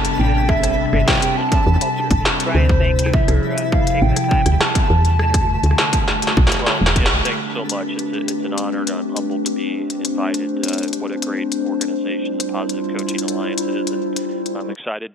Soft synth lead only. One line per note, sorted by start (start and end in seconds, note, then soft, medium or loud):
0.00 0.19 A5 loud
0.19 0.50 G5 loud
0.49 1.09 E5 loud
1.08 1.39 G5 loud
1.37 2.25 A5 loud
2.55 3.15 C5 loud
3.13 3.72 E5 loud
3.72 4.03 F5 loud
4.02 4.62 G5 loud
4.61 6.96 A5 loud